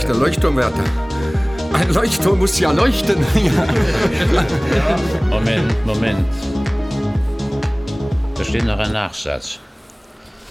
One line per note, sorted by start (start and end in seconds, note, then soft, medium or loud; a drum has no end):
0.00 0.11 D#3 medium
0.00 5.17 A#3 medium
0.00 5.18 D#4 medium
0.00 0.11 D#4 medium
0.00 5.17 G4 loud
0.13 0.22 D#1 medium
0.13 0.23 D#3 medium
0.13 0.23 G3 medium
0.13 0.23 D#4 medium
0.13 0.23 G4 medium
0.13 open hi-hat loud
0.13 maracas loud
0.26 0.34 D#2 medium
0.26 maracas medium
0.38 0.47 D#3 medium
0.38 0.47 D#4 medium
0.38 kick loud
0.38 maracas soft
0.50 0.59 D#3 medium
0.50 0.59 D#4 medium
0.50 0.55 G4 medium
0.50 0.55 G5 medium
0.62 0.70 D#2 loud
0.62 1.25 A#3 loud
0.62 0.71 A#4 medium
0.62 1.25 A#4 loud
0.62 0.71 A#5 medium
0.62 open hi-hat loud
0.62 maracas medium
0.74 0.82 D#2 medium
0.74 0.85 G3 medium
0.74 0.85 G4 medium
0.74 maracas soft
0.86 kick loud
0.86 clap loud
0.86 maracas soft
0.98 1.07 D#5 medium
0.98 1.07 D#6 medium
1.10 1.24 C#2 loud
1.10 open hi-hat loud
1.10 maracas medium
1.22 1.31 D#2 medium
1.22 1.28 A#4 medium
1.22 1.28 A#5 medium
1.22 maracas medium
1.34 1.44 G3 medium
1.34 1.44 G4 medium
1.34 1.44 G4 loud
1.34 1.44 G5 loud
1.34 kick loud
1.34 maracas soft
1.47 1.56 A#3 medium
1.47 1.56 G4 medium
1.47 1.56 A#4 medium
1.47 1.56 G5 medium
1.58 1.67 D#2 medium
1.58 1.68 A#3 medium
1.58 1.68 D#4 medium
1.58 1.68 A#4 medium
1.58 1.68 D#5 medium
1.58 open hi-hat loud
1.58 maracas loud
1.71 1.79 D#2 medium
1.71 1.76 G4 loud
1.71 1.80 G4 loud
1.71 1.76 G5 medium
1.71 1.80 G5 medium
1.71 maracas medium
1.83 1.92 A#3 medium
1.83 1.95 G4 loud
1.83 1.92 A#4 medium
1.83 kick loud
1.83 clap loud
1.83 maracas soft
1.95 2.04 A#3 medium
1.95 2.04 A#4 medium
2.07 2.16 D#2 medium
2.07 2.16 G3 medium
2.07 2.17 A#3 medium
2.07 2.16 G4 medium
2.07 2.17 A#4 medium
2.07 open hi-hat loud
2.07 maracas loud
2.19 2.28 D#2 medium
2.19 2.28 D#4 loud
2.19 2.28 G4 medium
2.19 2.28 D#5 medium
2.19 2.28 G5 loud
2.19 maracas medium
2.31 2.41 A#3 medium
2.31 2.41 A#4 medium
2.31 kick loud
2.31 maracas soft
2.44 2.53 A#3 medium
2.44 2.53 A#4 medium
2.55 2.64 D#2 loud
2.55 open hi-hat loud
2.55 maracas loud
2.67 2.76 D#2 medium
2.67 2.77 A#3 medium
2.67 2.77 A#4 medium
2.67 maracas medium
2.80 2.89 A#3 medium
2.80 2.89 A#4 medium
2.80 kick loud
2.80 clap loud
2.80 maracas soft
2.92 3.03 G3 loud
2.92 3.01 D#4 loud
2.92 3.03 G4 medium
2.92 3.01 D#5 loud
3.03 3.12 D#2 loud
3.03 3.13 G3 medium
3.03 3.13 A#3 medium
3.03 3.13 G4 medium
3.03 3.13 A#4 medium
3.03 open hi-hat loud
3.03 maracas medium
3.16 3.24 D#1 medium
3.16 3.25 A#3 medium
3.16 3.25 A#4 medium
3.16 maracas medium
3.28 3.38 D#4 medium
3.28 3.38 D#5 loud
3.28 3.38 G5 medium
3.28 3.38 G6 medium
3.28 kick loud
3.28 maracas soft
3.40 3.50 A#3 medium
3.40 3.46 G4 medium
3.40 3.50 A#4 medium
3.40 3.46 G5 medium
3.52 3.61 D#2 medium
3.52 3.62 G3 medium
3.52 3.62 A#3 medium
3.52 3.62 G4 medium
3.52 3.62 A#4 medium
3.52 open hi-hat loud
3.52 maracas medium
3.64 3.73 D#2 medium
3.64 3.74 A#3 medium
3.64 3.74 A#4 medium
3.64 maracas medium
3.76 3.86 C#4 medium
3.76 3.86 G4 loud
3.76 3.86 C#5 loud
3.76 3.86 G5 medium
3.76 kick loud
3.76 clap loud
3.76 maracas soft
3.89 3.98 A#3 medium
3.89 3.98 A#4 medium
4.00 4.09 D#1 medium
4.00 4.10 G3 medium
4.00 4.10 A#3 medium
4.00 4.10 G4 medium
4.00 4.10 A#4 medium
4.00 open hi-hat loud
4.00 maracas medium
4.13 4.21 D#2 medium
4.13 maracas medium
4.25 4.34 A#3 medium
4.25 4.34 A#4 medium
4.25 kick loud
4.25 maracas soft
4.37 4.46 A#3 medium
4.37 4.43 G4 medium
4.37 4.46 A#4 medium
4.37 4.43 G5 medium
4.49 4.58 D#2 loud
4.49 4.60 A#3 medium
4.49 5.12 C#4 loud
4.49 4.60 A#4 medium
4.49 5.12 C#5 loud
4.49 open hi-hat loud
4.49 maracas loud
4.61 4.70 D#2 medium
4.61 4.70 A#3 loud
4.61 4.70 A#4 medium
4.61 maracas medium
4.73 kick loud
4.73 clap loud
4.73 maracas soft
4.86 4.96 G4 medium
4.86 4.96 G5 medium
4.97 5.11 C#2 loud
4.97 5.09 G4 medium
4.97 5.09 G5 medium
4.97 open hi-hat loud
4.97 maracas medium
5.09 5.18 D#2 medium
5.09 5.19 A#4 medium
5.09 5.19 A#5 medium
5.09 maracas medium
5.21 5.31 G#3 medium
5.21 8.93 C#4 medium
5.21 8.93 E4 medium
5.21 5.31 F#4 loud
5.21 8.93 G#4 medium
5.21 5.31 G#4 medium
5.21 5.31 F#5 loud
5.21 kick loud
5.21 maracas soft
5.34 5.43 G#3 medium
5.34 5.43 G#4 medium
5.34 5.43 G#5 medium
5.46 5.54 C#2 medium
5.46 5.55 G#3 medium
5.46 5.55 E4 medium
5.46 5.55 G#4 medium
5.46 5.55 E5 medium
5.46 open hi-hat loud
5.46 maracas medium
5.58 5.66 C#2 medium
5.58 5.67 F#4 medium
5.58 5.63 G#4 loud
5.58 5.67 F#5 medium
5.58 5.64 G#5 medium
5.58 maracas medium
5.70 5.79 G#3 medium
5.70 5.82 G#4 loud
5.70 5.79 G#4 medium
5.70 5.82 G#5 medium
5.70 kick loud
5.70 clap loud
5.70 maracas soft
5.82 5.91 G#3 medium
5.82 5.91 G#4 medium
5.94 6.03 C#2 medium
5.94 6.04 G#3 medium
5.94 6.04 G#4 medium
5.94 open hi-hat loud
5.94 maracas loud
6.06 6.15 C#2 medium
6.06 6.15 E4 loud
6.06 6.15 E5 medium
6.06 6.16 E5 medium
6.06 maracas medium
6.18 6.28 G#3 medium
6.18 6.28 G#4 medium
6.18 kick loud
6.18 maracas soft
6.31 6.40 G#3 medium
6.31 6.40 G#4 medium
6.42 6.51 C#2 loud
6.42 open hi-hat loud
6.42 maracas medium
6.55 6.63 C#2 medium
6.55 6.64 G#3 medium
6.55 6.64 G#4 medium
6.55 maracas soft
6.66 6.76 G#3 medium
6.66 6.76 G#4 medium
6.66 kick loud
6.66 clap loud
6.66 maracas soft
6.79 6.90 G#3 loud
6.79 6.88 D#4 loud
6.79 6.90 G#4 medium
6.79 6.88 D#5 loud
6.91 6.99 C#2 loud
6.91 7.00 G#3 medium
6.91 7.00 G#4 medium
6.91 open hi-hat loud
6.91 maracas medium
7.02 7.11 G#1 medium
7.02 7.12 G#3 medium
7.02 7.12 G#4 medium
7.02 maracas medium
7.15 7.24 G#5 medium
7.15 7.24 G#6 medium
7.15 kick loud
7.15 maracas soft
7.27 7.33 G#4 medium
7.27 7.33 G#5 medium
7.39 7.48 C#2 loud
7.39 7.49 G#3 medium
7.39 7.49 G#4 medium
7.39 open hi-hat loud
7.39 maracas medium
7.51 7.60 C#2 medium
7.51 maracas soft
7.62 7.73 G#4 loud
7.62 7.73 G#5 medium
7.62 kick loud
7.62 clap loud
7.62 maracas soft
7.88 7.96 G#1 medium
7.88 7.97 G#3 medium
7.88 7.97 G#4 medium
7.88 open hi-hat loud
7.88 maracas medium
8.00 8.08 C#2 medium
8.00 maracas soft
8.11 kick loud
8.11 maracas soft
8.24 8.30 G#4 medium
8.24 8.30 G#5 medium
8.36 8.45 C#2 medium
8.36 8.46 C#5 medium
8.36 8.46 C#6 medium
8.36 open hi-hat loud
8.36 maracas medium
8.48 8.57 C#2 medium
8.48 8.60 G#3 medium
8.48 8.60 G#4 medium
8.48 maracas medium
8.60 kick loud
8.60 clap loud
8.60 maracas soft
8.73 8.82 E5 medium
8.73 8.82 E6 medium
8.84 8.93 B1 loud
8.84 open hi-hat loud
8.84 maracas loud